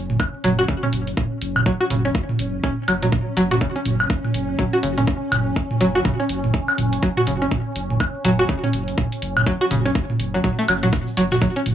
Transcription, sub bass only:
0.00 0.16 F#1 medium
0.44 0.65 F#1 medium
0.93 1.13 F#1 medium
1.42 1.62 F#1 medium
1.90 2.11 F#1 medium
2.39 2.60 F#1 medium
2.88 3.09 F#1 medium
3.37 3.57 F#1 medium
3.85 4.06 F#1 medium
4.34 4.55 F#1 medium
4.83 5.04 F#1 medium
5.32 5.52 F#1 medium
5.81 6.01 F#1 medium
6.29 6.50 F#1 medium
6.78 6.99 F#1 medium
7.27 7.48 F#1 medium
7.76 7.96 F#1 medium
8.25 8.45 F#1 medium
8.73 8.94 F#1 medium
9.22 9.43 F#1 medium
9.71 9.91 F#1 medium
10.20 10.40 F#1 medium
10.68 10.89 F#1 medium
11.17 11.38 F#1 medium
11.66 11.74 F#1 medium

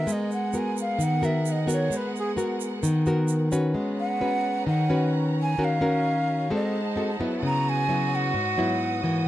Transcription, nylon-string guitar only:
0.00 0.50 B3 medium
0.00 0.50 F#4 medium
0.00 0.50 A#4 medium
0.07 0.97 G#3 medium
0.54 1.19 B3 medium
0.54 1.19 F#4 medium
0.54 1.19 A#4 medium
0.98 1.89 D#3 medium
1.22 1.65 B3 medium
1.22 1.65 F#4 medium
1.22 1.65 A#4 medium
1.67 2.33 B3 medium
1.67 2.33 F#4 medium
1.67 2.33 A#4 medium
1.90 2.80 G#3 medium
2.37 3.02 B3 medium
2.37 3.02 F#4 medium
2.37 3.03 A#4 medium
2.83 3.73 D#3 medium
3.07 3.49 B3 medium
3.07 3.49 F#4 medium
3.07 3.49 A#4 medium
3.52 4.17 C#4 medium
3.52 4.17 F#4 medium
3.52 4.17 B4 medium
3.74 4.64 G#3 medium
4.21 4.66 C#4 soft
4.21 4.67 F#4 soft
4.21 4.67 B4 medium
4.67 5.56 D#3 medium
4.90 5.55 C#4 medium
4.90 5.55 F#4 medium
4.90 5.55 B4 medium
5.58 6.48 D#3 medium
5.58 5.78 C#4 medium
5.58 5.78 F#4 medium
5.58 5.78 A#4 medium
5.81 6.46 C#4 medium
5.81 6.46 F#4 medium
5.81 6.47 A#4 medium
6.50 7.19 G#3 medium
6.50 6.80 C4 medium
6.50 6.80 F#4 medium
6.50 6.80 A4 medium
6.96 7.10 C4 medium
6.96 7.10 F#4 medium
6.96 7.10 A4 medium
7.20 7.85 F#3 medium
7.20 7.85 B3 medium
7.20 7.85 E4 medium
7.43 8.32 C#3 medium
7.89 8.34 F#3 soft
7.89 8.34 B3 soft
7.89 8.34 E4 medium
8.34 9.23 G#2 medium
8.58 8.99 F#3 medium
8.58 9.00 B3 medium
8.58 9.00 E4 medium
9.04 9.27 E3 medium
9.04 9.27 A#3 medium

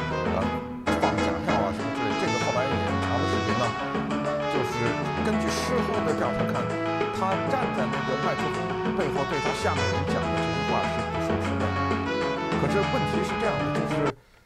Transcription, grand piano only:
0.10 0.35 D#3 medium
0.10 0.35 D#4 medium
0.10 0.36 F#4 medium
0.40 0.53 B2 medium
0.40 0.53 B3 medium
0.40 0.54 B4 medium
0.87 0.97 B3 loud
0.87 0.97 D4 medium
0.87 0.97 E4 medium
1.02 1.12 B3 medium
1.02 1.12 D4 loud
1.02 1.12 E4 medium
1.18 1.28 B3 medium
1.18 1.28 D4 loud
1.18 1.28 E4 medium
1.49 1.58 B3 loud
1.49 1.58 D4 loud
1.49 1.58 E4 loud
1.79 2.04 C#3 medium
1.79 2.05 C#4 medium
1.79 2.05 C#5 medium
2.10 2.35 E3 medium
2.10 2.35 E4 medium
2.10 2.36 A4 medium
2.41 2.54 C#3 medium
2.41 2.54 C#4 medium
2.41 2.54 C#5 medium
2.56 2.81 E3 medium
2.56 2.82 A3 medium
2.56 2.82 E4 medium
2.87 3.12 C#3 medium
2.87 3.12 C#4 medium
2.87 3.13 C#5 medium
3.18 3.43 E3 medium
3.18 3.43 E4 medium
3.18 3.43 F#4 medium
3.49 3.74 C#3 medium
3.49 3.74 C#4 medium
3.49 3.74 C#5 medium
3.80 4.05 C#3 medium
3.80 4.05 C#4 medium
3.80 4.05 C#5 medium
4.10 4.23 D3 medium
4.10 4.23 D4 medium
4.10 4.23 D5 medium
4.26 4.51 D3 medium
4.26 4.51 D4 medium
4.26 4.51 D5 medium
4.56 4.81 F#3 medium
4.56 4.81 F#4 medium
4.56 4.82 A4 medium
4.86 4.99 D3 medium
4.86 4.99 D4 medium
4.86 4.99 D5 medium
5.02 5.27 F#3 medium
5.02 5.27 A3 medium
5.02 5.27 F#4 medium
5.32 5.57 E3 medium
5.32 5.58 E4 medium
5.32 5.58 E5 medium
5.63 5.88 G#3 medium
5.63 5.89 G#4 medium
5.63 5.89 B4 medium
5.94 6.19 E3 medium
5.94 6.19 E4 medium
5.94 6.19 E5 medium
6.24 6.49 E3 medium
6.24 6.49 E4 medium
6.24 6.50 E5 medium
6.54 6.67 E3 medium
6.54 6.67 E4 medium
6.54 6.68 E5 medium
6.71 6.96 E3 medium
6.71 6.96 E4 medium
6.71 6.96 E5 medium
7.01 7.26 A3 medium
7.01 7.26 G#4 medium
7.01 7.26 A4 medium
7.31 7.44 E3 medium
7.31 7.44 E4 medium
7.31 7.44 E5 medium
7.47 7.72 A3 medium
7.47 7.72 G#4 medium
7.47 7.72 C#5 medium
7.78 8.03 F#3 medium
7.78 8.03 F#4 medium
7.78 8.03 F#5 medium
8.08 8.33 A3 medium
8.08 8.34 A4 medium
8.08 8.34 C#5 medium
8.39 8.64 F#3 medium
8.39 8.64 F#4 medium
8.39 8.64 F#5 medium
8.70 8.95 F#3 medium
8.70 8.95 F#4 medium
8.70 8.95 F#5 medium
9.00 9.13 F#3 medium
9.00 9.13 F#4 medium
9.00 9.13 F#5 medium
9.16 9.41 F#3 medium
9.16 9.41 F#4 medium
9.16 9.41 F#5 medium
9.46 9.71 B3 medium
9.46 9.71 B4 medium
9.46 9.71 C#5 medium
9.77 9.89 F#3 medium
9.77 9.90 F#4 medium
9.77 9.90 F#5 medium
9.92 10.17 B3 medium
9.92 10.17 B4 medium
9.92 10.17 C#5 medium
10.22 10.47 E3 medium
10.22 10.48 E4 medium
10.22 10.48 E5 medium
10.53 10.78 G#3 medium
10.53 10.78 G#4 medium
10.53 10.78 B4 medium
10.84 11.09 E3 medium
10.84 11.09 E4 medium
10.84 11.09 E5 medium
11.14 11.39 E3 medium
11.14 11.40 E4 medium
11.14 11.40 E5 medium
11.46 11.58 C#3 medium
11.46 11.58 C#4 medium
11.46 11.59 C#5 medium
11.60 11.73 C#3 medium
11.60 11.73 C#4 medium
11.60 11.73 C#5 medium
11.76 12.01 C#3 loud
11.76 12.01 C#4 medium
11.76 12.01 C#5 medium
12.06 12.19 E3 medium
12.06 12.19 E4 medium
12.06 12.19 F#4 medium
12.21 12.34 C#3 medium
12.21 12.34 C#4 medium
12.21 12.34 C#5 medium
12.37 12.62 E3 medium
12.37 12.62 E4 medium
12.37 12.62 F#4 medium
12.67 12.93 D3 medium
12.67 12.93 D4 medium
12.67 12.93 D5 medium
12.98 13.24 G#3 medium
12.98 13.24 G#4 medium
12.98 13.24 B4 medium
13.29 13.42 G#3 medium
13.29 13.42 G#4 medium
13.29 13.42 B4 medium
13.44 13.57 D3 medium
13.44 13.57 D4 medium
13.44 13.58 D5 medium
13.60 13.85 D3 medium
13.60 13.85 D4 medium
13.60 13.86 D5 medium
13.90 14.03 D#3 medium
13.90 14.03 D#4 medium
13.90 14.04 D#5 medium
14.06 14.10 D#3 medium
14.06 14.10 D#4 medium
14.06 14.10 D#5 medium

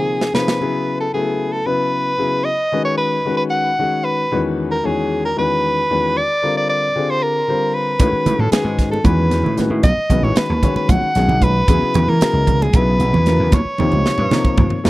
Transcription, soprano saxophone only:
0.00 0.32 G#4 loud
0.34 0.97 B4 medium
1.00 1.13 A4 medium
1.14 1.54 G#4 medium
1.53 1.68 A4 medium
1.66 2.46 B4 medium
2.45 2.84 D#5 loud
2.85 2.97 C#5 medium
2.97 3.35 B4 medium
3.37 3.43 B4 medium
3.50 4.06 F#5 loud
4.04 4.43 B4 medium
4.71 4.87 A#4 medium
4.86 5.24 G#4 medium
5.25 5.36 A#4 medium
5.38 6.19 B4 loud
6.17 6.56 D5 loud
6.57 6.68 D5 medium
6.69 7.11 D5 medium
7.10 7.24 C5 medium
7.23 7.76 A#4 medium
7.74 8.42 B4 medium
8.40 8.51 A4 medium
8.52 8.89 G#4 medium
8.91 9.07 A4 medium
9.05 9.57 B4 medium
9.83 10.25 D#5 loud
10.24 10.39 C#5 medium
10.37 10.76 B4 medium
10.76 10.92 B4 medium
10.90 11.45 F#5 loud
11.43 12.11 B4 loud
12.09 12.64 A#4 loud
12.63 12.77 G#4 medium
12.76 13.56 B4 medium
13.54 14.89 C#5 medium

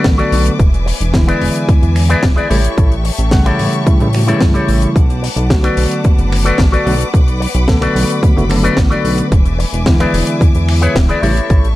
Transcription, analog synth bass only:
0.05 0.23 A1 loud
0.32 0.50 B1 medium
0.59 0.93 E1 loud
1.01 1.34 E1 medium
1.41 1.50 E1 medium
1.68 1.80 E2 soft
1.82 2.16 E2 medium
2.23 2.41 D1 loud
2.50 2.68 A1 medium
2.78 3.11 A1 loud
3.19 3.52 A1 medium
3.59 3.68 A1 medium
4.00 4.34 A2 medium
4.41 4.59 G1 loud
4.69 4.87 A1 medium
4.96 5.29 B1 loud
5.36 5.70 B1 medium
5.77 5.87 B1 medium
6.05 6.16 F#1 soft
6.18 6.52 F#1 medium
6.59 6.77 A1 loud
6.86 7.04 B1 medium
7.14 7.47 B1 loud
7.55 7.88 B1 medium
7.95 8.05 B1 medium
8.36 8.70 F#1 medium
8.77 8.95 A1 loud
9.05 9.23 B1 medium
9.32 9.65 E1 loud
9.73 10.06 E1 medium
10.14 10.23 E1 loud
10.41 10.52 E2 soft
10.55 10.88 E2 medium
10.95 11.13 D1 loud
11.23 11.41 A1 medium
11.50 11.75 A1 loud

